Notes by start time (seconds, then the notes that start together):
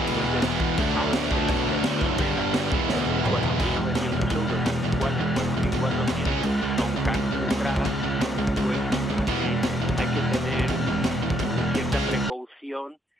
Already playing: E2 B2 E3 G#3 B3 E4
0.07 D2, crash
0.25 E1
0.42 E1 E2 B2 E3 G#3 B3 E4, snare, crash
0.60 E1, kick
0.76 D2 D3 F#3 A3 D4, kick, crash
0.81 D4
0.96 D2
1.13 D2, snare, crash
1.30 D2 D3 F#3 A3 D4, kick
1.49 B2, kick, crash
1.66 D2
1.83 D2, snare, crash
2.01 F#1, kick
2.18 G1 G2 D3 G3 B3, kick, crash
2.22 D4
2.36 G1
2.53 G1, snare, crash
2.71 E1 E2 B2 E3 G#3 B3 E4, kick
2.89 D2, snare
3.06 E1
3.24 E1 E2 B2 E3 G#3 B3 E4, mid tom
3.41 E1, floor tom
3.59 E1 E2 B2 E3 G#3 B3, kick, crash
3.77 E1 E2 B2 E3 G#3
3.94 E1 E2 B2 E3 G#3, snare, crash
4.12 E1 E2 B2 E3 G#3
4.21 kick
4.30 E1 E2 B2 E3 G#3, kick, crash
4.47 E1 E2 B2 E3 G#3
4.65 E1 E2 B2 E3 G#3, snare, crash
4.83 E1 E2 B2 E3 G#3
4.92 kick
5.01 E1 E2 B2 E3 G#3, kick, crash
5.18 E1 E2 B2 E3 G#3
5.36 E1 E2 B2 E3 G#3, snare, crash
5.54 E1 E2 B2 E3 G#3
5.63 kick
5.72 E1 E2 B2 E3 G#3, kick, crash
5.90 E1 E2 B2 E3 G#3
6.07 E1 E2 B2 E3 G#3, snare, crash
6.25 C#2 C#3 G#3 C#4, kick
6.43 C#2 C#3 G#3, crash
6.62 C#2 C#3 G#3
6.78 C#2 C#3 G#3, snare, crash
6.96 C#2 C#3 G#3
7.05 kick
7.14 C#2 C#3 G#3, kick, crash
7.31 C#2 C#3 G#3
7.48 C#2 C#3 G#3, snare, crash
7.66 C#2 C#3 G#3
7.76 kick
7.84 C#2 C#3 G#3, kick, crash
8.03 C#2 C#3 G#3
8.20 C#2 C#3 G#3, snare, crash
8.38 C#2 C#3 G#3
8.47 kick
8.56 C#2 C#3 G#3, kick, crash
8.74 C#2 C#3 G#3
8.91 C#2 C#3 G#3, snare, crash
9.09 D2 C#3 G#3
9.18 kick
9.27 E1 E2 B2 E3 G#3 B3, kick, crash
9.43 E1 E2 B2 E3 G#3
9.62 E1 E2 B2 E3 G#3, snare, crash
9.80 E1 E2 B2 E3 G#3
9.89 kick
9.98 E1 E2 B2 E3 G#3, kick, crash
10.14 E1 E2 B2 E3 G#3
10.32 E1 E2 B2 E3 G#3, snare, crash
10.50 E1 E2 B2 E3 G#3
10.59 kick
10.68 E1 E2 B2 E3 G#3, kick, crash
10.86 E1 E2 B2 E3 G#3
11.03 E1 E2 B2 E3 G#3, snare, crash
11.20 E1 E2 B2 E3 G#3
11.30 kick
11.39 E1 E2 B2 E3 G#3, kick, crash
11.56 E1 E2 E3 G#3
11.60 B2
11.73 E1 E2 B2 E3 G#3, snare, crash
11.92 C#2 C#3 G#3 C#4, kick, crash
12.08 C#2 C#3 G#3, crash
12.27 C#2